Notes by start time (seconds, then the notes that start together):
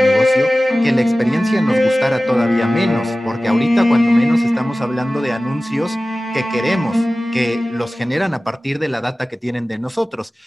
Already playing: C4
0.70 A#3
1.21 A3
1.69 C4
2.27 A#2
3.43 A#3
4.54 A3
5.68 A3
6.91 A#3